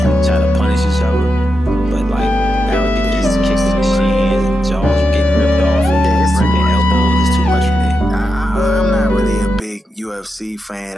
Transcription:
X:1
M:3/4
L:1/8
Q:1/4=113
K:Bm
V:1 name="Violin"
c2 B3 z | z2 g2 e2 | d2 =c3 z | d4 a2 |
b4 f2 | z2 c2 B2 |]
V:2 name="Felt piano"
D,,2 B,2 [FB]2 | G,,2 A,2 [GB]2 | =F,,2 G,2 [G=c]2 | D,,2 A,2 [Fc]2 |
D,,2 B,2 [FB]2 | G,,2 G,2 [GA]2 |]
V:3 name="Viola"
B,6- | B,6 | =C6 | C6 |
B,6 | A,6 |]
V:4 name="Cello" clef=bass
F,6 | A,6 | G,6 | F,6- |
F,6 | G,6 |]
V:5 name="Sub bass" clef=bass
D,,6 | G,,,6 | =F,,,6 | D,,6- |
D,,6 | G,,,6 |]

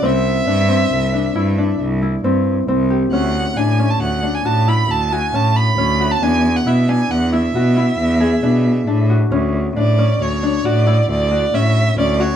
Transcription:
X:1
M:7/4
L:1/16
Q:1/4=136
K:Dlyd
V:1 name="Violin"
e16 z12 | f4 g3 a f3 g a2 b2 a2 g2 a2 b4- b a | g3 f e2 g2 f2 e16 z2 | z4 d4 c4 d4 d4 e4 d2 c2 |]
V:2 name="Harp"
=C4 D2 C4 D2 E2 D4 E2 C4 C2 =G2 | C4 D2 C4 D2 F2 E4 F2 C4 C2 F2 | D4 E2 D4 E2 F2 E4 G2 D4 D2 F2 | C4 D2 C4 D2 F2 E4 F2 C4 C2 F2 |]
V:3 name="Cello" clef=bass
=C,,4 =G,,4 C,,4 G,,4 C,,4 G,,4 C,,4 | D,,4 A,,4 D,,4 A,,4 D,,4 A,,4 D,,4 | E,,4 B,,4 E,,4 B,,4 E,,4 B,,4 A,,4 | D,,4 A,,4 D,,4 A,,4 D,,4 A,,4 D,,4 |]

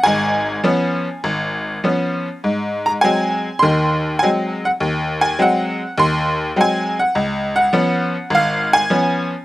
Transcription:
X:1
M:4/4
L:1/8
Q:"Swing" 1/4=102
K:Db
V:1 name="Honky-tonk piano"
a6 z2 | z b a2 c'2 a g | z a g2 c'2 a g | z g3 f a2 z |]
V:2 name="Honky-tonk piano" clef=bass
[A,,,A,,]2 [F,_CD] z A,,,2 [F,CD] z | A,,2 [G,A,C] z [E,,E,]2 [G,A,C] z | E,,2 [G,A,C] z E,,2 [G,A,C] z | D,,2 [F,_CD] z A,,,2 [F,CD] z |]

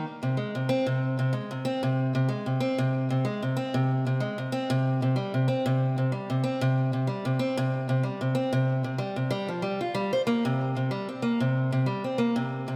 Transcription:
X:1
M:4/4
L:1/16
Q:"Swing 16ths" 1/4=94
K:Ablyd
V:1 name="Steel-string acoustic guitar" clef=bass
z C, A, C, C C,2 C, A, C, C C,2 C, A, C, | C C,2 C, A, C, C C,2 C, A, C, C C,2 C, | G, C, C C,2 C, G, C, C C,2 C, G, C, C C,- | C, C, G, C, C C,2 C, G, C, G, F, G, F G, c |
B, C,2 C, G, C B, C,2 C, G, C B, C,2 C, |]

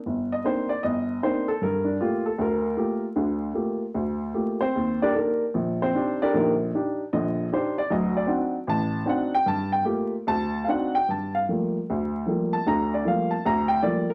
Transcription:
X:1
M:4/4
L:1/8
Q:"Swing" 1/4=153
K:Gm
V:1 name="Grand piano"
z e c d e2 c A | B D F A B3 z | z6 z [Cc]- | [Cc] [DGBd] [B,AB] z2 [Cc]2 [DGBd] |
[B,EGAB] z3 e2 c d | e d z2 a2 ^f g | a g z2 a2 [f^f] g | a f z4 z a |
b d f a b g d B |]
V:2 name="Grand piano"
G,,,2 [B,CDE] z G,,,2 [B,CDE] z | G,,2 [A,B,G] z D,,2 [A,B,FG] z | [D,,D,]2 [A,B,FG] z D,,2 [A,B,FG] z | E,,2 [DEG] z B,,,2 [DEG] z |
[B,,,D,]2 [DEG] z [B,,,D,]2 [DEG] z | [D,,^F,]2 [CDE^F] z A,,,2 [CDEF] z | G,,2 [A,B,FG] z D,,2 [CDE^F] z | G,,2 [F,G,A,B,] z D,,2 [F,G,A,B,] z |
[D,,D,]2 [F,G,A,B,] z D,,2 [F,G,A,B,] z |]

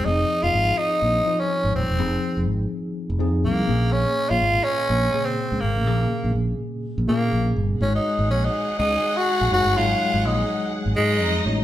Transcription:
X:1
M:4/4
L:1/16
Q:"Swing 16ths" 1/4=124
K:Abmix
V:1 name="Violin section"
z16 | z16 | z16 | z16 |
[Ag]16- | [Ag]8- [Ag]2 [Ee]6 |]
V:2 name="Tenor saxophone"
E3 F3 E4- E D3 C2- | C4 z8 B,4 | D3 F3 D4- D C3 B,2- | B,4 z6 B,4 z2 |
D E3 D E3 E3 G3 G2 | F4 E4 z2 A,4 z2 |]
V:3 name="Tine electric piano"
[F,CEA]6- [F,CEA] z3 [F,EFc]6 | [F,CEA]6- [F,CEA] z3 [F,CEA]4 [B,,B,DA]2- | [B,,B,DA]4- [B,,B,DA] z4 z [B,,D,B,A]6 | [B,,B,DA]6- [B,,B,DA] z3 [B,,B,DA]6 |
[A,EGd]6- [A,EGd] z6 z [A,EGd]2 | [G,A,Ed]6- [G,A,Ed] z6 z [A,EGd]2 |]
V:4 name="Fingered electric bass" clef=bass
F,,,2 z F,,, A,,,2 z2 B,,,2 z3 A,,, E,,, =E,,, | F,,,2 z F,,, A,,,2 z3 F,,, F,,2 C,,2 B,,,2- | B,,,2 z B,,, A,,,2 z2 B,,,2 z3 D,, A,,, =A,,, | B,,,2 z B,,, B,,,2 z3 B,,, B,,2 B,,,2 =G,,,2 |
A,,,2 z A,,, B,,,2 z2 D,,2 z3 B,,, G,,, =G,,, | A,,,2 z A,,, B,,,2 z3 A,,, A,,2 F,,2 =A,,,2 |]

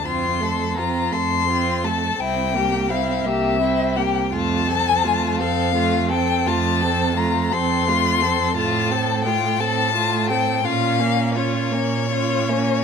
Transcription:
X:1
M:12/8
L:1/8
Q:3/8=56
K:F
V:1 name="Violin"
c'2 b c'2 a g2 f e2 g | a3 f2 g a2 b c'3 | [K:Bblyd] a2 g a2 g f2 _d4 |]
V:2 name="Violin"
F A F A F A E G E G E G | F A F A F A F A F A F A | [K:Bblyd] F A F A F A F _D F D F D |]
V:3 name="Viola"
C A, C A, C A, C B, C B, C B, | A, C A, C A, C A, C A, C A, C | [K:Bblyd] A, C A, C A, C _D B, D B, D B, |]
V:4 name="Cello" clef=bass
F,,3 F,,3 C,,3 C,,3 | F,,3 F,,3 F,,3 F,,3 | [K:Bblyd] A,,3 A,,3 B,,3 B,,3 |]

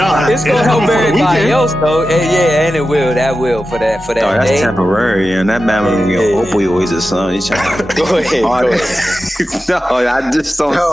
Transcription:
X:1
M:3/4
L:1/16
Q:1/4=80
K:F#
V:1 name="Harp"
[FGBcdf]4 [dg]4 [Bd] [Ac] [Bd] [c=e] | [df]4 [eg]4 [fa]3 [ce] | [GB]6 [df] [Bd] [B=d]2 [=Ac] [=FA] | [EG]4 [CF]8 |]
V:2 name="Harp" clef=bass
[B,,,D,F,G,C]4 [B,,,D,G,C]8 | [B,,,D,E,C]12 | [G,,F,G,B,]8 [=G,,=F,=A,B,]4 | [F,,E,G,A,]4 [F,,E,G,A,]8 |]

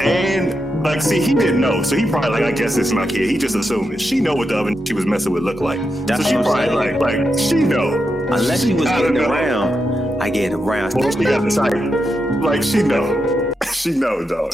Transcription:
X:1
M:4/4
L:1/16
Q:1/4=90
K:F#
V:1 name="Felt piano"
[Ec]6 [DB]2 [CA]6 [B,G]2 | [A,F]12 z4 | z4 d4 c2 B4 A2 | B4 B4 d6 z2 |
z2 G4 A4- A G B A B2 |]
V:2 name="Felt piano" clef=bass
C,,2 C,2 D,2 C,2 G,,2 C,2 D,2 C,2 | F,,2 F,2 G,2 F,2 C,2 F,2 G,2 F,2 | (3F,,2 C,2 G,2 (3F2 G2 F2 (3F,,2 C,2 G,2 (3F2 G2 F2 | (3B,,,2 F,,2 B,2 (3F2 D2 F2 (3B,,,2 F,,2 B,2 (3F2 D2 F2 |
(3C,,2 G,,2 G,2 (3E2 C2 E2 (3C,,2 G,,2 G,2 (3E2 C2 E2 |]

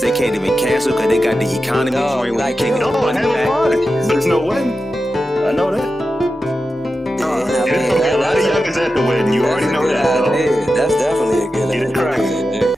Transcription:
X:1
M:12/8
L:1/16
Q:3/8=94
K:Ddor
V:1 name="Steel-string acoustic guitar"
B3/2 B/2 A2 B2 A2 A2 F2 G2 A2 G2 G4 c2 | B2 A/2 A/2 A B2 A2 A2 F2 G2 A2 F2 E4 c2 | A4 A2 G4 F2 E4- E/2 z4 z3/2 c2- | c2 B2 A2 B2 A2 F2 G8 z2 B2- |
B2 A2 B2 A4 F2 G4 G2 E4 B2 |]
V:2 name="Kora"
z2 F2 D4 E6 z2 C6 G2- | G2 F2 D4 E6 z2 C6 G2- | G2 F2 D4 E6 z2 C6 G2- | G2 z e f g f e d c B c d B A G A B A G F E D C- |
C z F2 D4 E6 z2 C6 G2 |]
V:3 name="Kora" clef=bass
D,4 z2 D4 z2 C,4 z2 G,4 z2 | D,4 z2 D4 z2 C,4 z2 G,4 z2 | D,4 z2 D4 z2 C,4 z2 G,4 z2 | D,4 z2 D4 z2 C,4 z2 G,4 z2 |
D,4 z2 D4 z2 C,4 z2 G,4 z2 |]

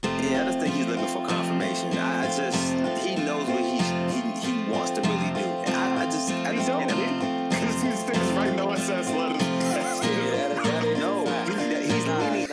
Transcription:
X:1
M:4/4
L:1/8
Q:1/4=96
K:F
V:1 name="Steel-string acoustic guitar"
[F,,C,F,A,CF] [F,A,CF] [F,A,CF] [F,A,CF] [F,,C,F,A,CF] [F,A,CF] [F,A,CF] [F,A,CF] | [F,,C,F,A,CF] [F,A,CF] [F,A,CF] [F,A,CF] [F,,C,F,A,CF] [F,A,CF] [F,A,CF] [F,A,CF] | [F,,C,F,A,CF] [F,A,CF] [F,,C,F,A,CF] [F,A,CF] [F,A,CF] [F,A,CF] [F,,C,F,A,CF] [F,A,CF] | [F,,C,F,A,CF] [F,A,CF] [F,,C,F,A,CF] [F,A,CF] [F,A,CF] [F,A,CF] [F,,C,F,A,CF] [F,A,CF] |
[B,,F,B,DF] [B,DF] [B,,F,B,DF] [B,DF] [F,B,DF] [B,DF] [B,,F,B,DF] [B,DF] |]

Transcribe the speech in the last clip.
Yeah, I just think he's looking for confirmation. I, I just he knows what he he he wants to really do. I, I just I He just don't, can't. because these niggas writing OSS letters. Yeah, that is, that is no, a fact. he's de- he's Nah, leaning.